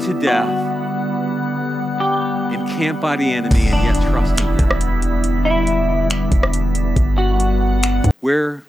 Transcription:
Already playing: D3 G3 B3
0.06 G3 B3 F#5
0.27 F#4
2.00 G4
3.51 E1 D3 G3 B3 D4 E4 E5, kick, closed hi-hat, crash, impact
3.73 D4
3.95 closed hi-hat
4.37 finger snap, closed hi-hat
4.59 E1, kick, closed hi-hat
4.71 cross-stick
4.81 closed hi-hat
5.02 closed hi-hat
5.24 closed hi-hat
5.45 E4
5.67 closed hi-hat
6.10 finger snap, closed hi-hat
6.32 E1, kick, closed hi-hat
6.43 cross-stick
6.53 closed hi-hat
6.75 closed hi-hat
6.96 G1 B3 F#5, kick, closed hi-hat
7.18 F#4
7.40 closed hi-hat
7.83 finger snap, closed hi-hat
8.04 G2, kick, closed hi-hat

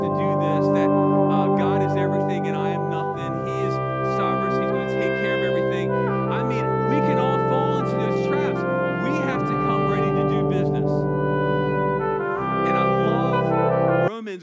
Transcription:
Already playing: G4
0.00 G1 G3 D4 C5
0.37 G4 C5
0.77 G1 G4 C5
1.17 G4 C5
1.56 G1 G4 B4
1.95 G4 B4
2.35 G1 G4 B4
2.74 G4 B4
3.14 C2 C3 G3 E4 G4
4.72 C5
5.88 B4
6.08 G4
6.26 D4 A4
7.03 F3
7.80 G4
8.56 F4
9.32 B1 D3 G3 G4
10.86 B4
11.99 A4
12.19 F4
12.36 C2 E3 C4 G4
13.32 B4
13.51 A4
13.70 G4
13.89 F4

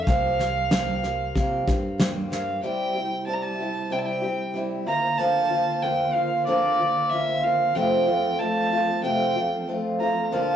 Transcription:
0.04 C2 C3 F5, kick, snare
0.08 F3 A#3 C4 G4
0.39 A#3 C4 G4, snare
0.71 F3 A#3 C4 G4, snare
1.03 A#3 C4 G4, snare
1.35 C3 F3 A#3 C4 G4, kick, snare
1.67 G2 A#3 C4 G4, kick, snare
1.98 F3 A#3 C4 G4, snare
2.30 A#3 C4 G4 F5, snare
2.63 C3 G3 C4 E4 G4 G5
2.94 C4 E4 G4
3.26 G3 C4 E4 G4 A5
3.34 A#5
3.42 A5
3.58 C4 E4 G4
3.90 C3 G3 C4 E4 G4 G5
3.99 A5
4.05 G5
4.22 C4 E4 G4
4.54 G3 C4 E4 G4
4.86 D3 A#3 C4 F4 C5 A#5
5.18 D3 F3 A#3 C4 F4 A5
5.49 A#3 C4 F4
5.82 F3 A#3 C4 F4 G5
6.13 C4 F4 F5
6.17 A#3
6.46 D3 F3 A#3 C4 F4 D5
6.79 A#3 C4 F4
7.10 F3 A#3 C4 E5
7.14 F4
7.43 A#3 C4 F4 F5
7.75 F2 C3 F3 A3 C4 F4 A4 G5
8.07 F3 A3 C4 F4
8.39 F3 A3 C4 F4 A5
8.71 F3 A3 C4 F4
9.02 F2 C3 F3 A3 C4 F4 G5
9.35 F3 A3 C4 F4
9.68 F3 A3 C4 F4
10.00 F3 A3 C4 F4 A#5
10.24 A#5
10.31 A#2 D3 F3 A#3 C4 D4 F4 A#4 A5

